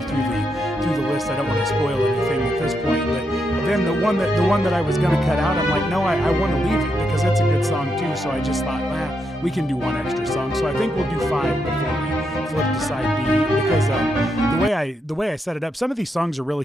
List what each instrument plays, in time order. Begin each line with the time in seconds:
0.08 double bass section G#1, cello section G#2, viola section C4, violin section C5 D#5 G#5
0.31 double bass section G#1, cello section G#2, viola section D#4, violin section C5 D#5 G#5
0.54 double bass section G#1, cello section G#2, viola section F4, violin section C5 D#5 G#5
0.76 double bass section G#1, cello section G#2, viola section D#4, violin section C5 D#5 G#5
1.00 double bass section G#1, cello section G#2, violin section C5 D#5 G#5
1.23 double bass section G#1, cello section G#2, violin section C5 D#5 G#5
1.46 double bass section G#1, cello section G#2, viola section A#4, violin section B4 D#5 G#5
1.69 double bass section G#1, cello section G#2, viola section G#4, violin section B4 D#5 G#5
1.92 double bass section G#1, cello section G#2, viola section G4, violin section B4 D#5 G#5
2.16 double bass section A#1, cello section A#2, viola section G#4, violin section A#4 D5 F5
2.38 double bass section A#1, cello section A#2, viola section G4, violin section A#4 D5 F5
2.60 double bass section A#1, cello section A#2, viola section F4, violin section A#4 D5 F5
2.83 double bass section D#2, cello section D#2, viola section D#4, violin section A#4 D#5
3.06 double bass section D#2, cello section D#2, viola section G4, violin section A#4 D#5
3.27 double bass section D#2, cello section D#2, viola section G#4, violin section A#4 D#5
3.50 double bass section D#2, cello section D#2, viola section G4, violin section A#4 D#5
3.73 double bass section D#2, cello section D#2, violin section A#4 D#5
3.95 cello section D#2, double bass section D#2, violin section A#4 D#5
4.18 double bass section G#1, cello section G#2, viola section G#4, violin section G#4 D#5 G#5
4.41 viola section G4, violin section C5 D#5 G#5
4.64 viola section F4, violin section G#4 D#5 G#5
4.86 cello section D2, double bass section D2, viola section F#4, violin section A4 D5 A5
5.09 viola section E4, violin section C5 F#5
5.31 viola section D4, violin section A4 D5 A5
5.53 double bass section G1, cello section G2, violin section G4 D5 B5, viola section B4
5.76 viola section G4, violin section B4 G5
6.00 viola section F4, violin section G4 D5 B5
6.22 double bass section C2, cello section C3, violin section G4 D#5 C6, viola section G4
6.45 viola section F4, violin section C5 G5
6.69 viola section D#4, violin section G4 D#5 C6
6.92 double bass section G#1, cello section G#2, viola section G#4, violin section C5 F5
7.16 viola section G4
7.39 viola section F4
7.63 double bass section G1, cello section G2, viola section G4, violin section B4 F5 G5
8.00 viola section D#4
8.11 viola section D4
8.35 double bass section C2, cello section C3, viola section C4, violin section C5 D#5 G5
9.09 violin section F5
9.33 violin section D#5
9.57 violin section D5
9.80 double bass section C2, cello section C3, viola section D#4, violin section C5 D#5 G5
10.03 double bass section C2, cello section C3, viola section F4, violin section C5 D#5 G5
10.27 double bass section C2, cello section C3, viola section G4, violin section C5 D#5 G5
10.50 double bass section C2, cello section C3, viola section G4, violin section C5 D#5 G5
10.73 double bass section C2, cello section C3, viola section A#4, violin section C5 D#5 G5
10.95 double bass section C2, cello section C3, viola section G#4, violin section C5 D#5 G5
11.18 double bass section D2, cello section D3, viola section G4, violin section B4 F5
11.41 double bass section D2, cello section D3, viola section F4, violin section B4 F5
11.64 double bass section D2, cello section D3, viola section E4, violin section B4 F5
11.87 double bass section D#2, cello section D#3, viola section D#4, violin section C5 D#5 G5
12.10 double bass section D#2, cello section D#3, violin section C5 D#5 G5
12.33 double bass section D#2, cello section D#3, violin section C5 D#5 G5
12.56 double bass section G#1, cello section G#2, viola section C4, violin section D#5 G#5
12.79 double bass section G#1, cello section G#2, viola section D4, violin section D#5 G#5
13.02 double bass section G#1, cello section G#2, viola section D#4, violin section D#5 G#5
13.25 double bass section G#1, cello section G#2, viola section D#4, violin section D#5 G#5
13.47 double bass section G#1, cello section G#2, viola section G4, violin section D#5 G#5
13.70 double bass section G#1, cello section G#2, viola section F4, violin section D#5 G#5
13.92 double bass section A#1, cello section A#2, viola section D#4, violin section C#5 G5
14.15 double bass section A#1, cello section A#2, viola section D4, violin section C#5 G5
14.37 double bass section A#1, cello section A#2, viola section C#4, violin section C#5 G5
14.59 double bass section C2, cello section C3, viola section C4, violin section D#5 G#5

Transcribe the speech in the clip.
through the through the list. I don't want to spoil anything at this point, but then the one that the one that I was going to cut out, I'm like, no, I, I want to leave it because it's a good song too. So I just thought, well, we can do one extra song. So I think we'll do five before we flip to side B because um, the way I the way I set it up, some of these songs are really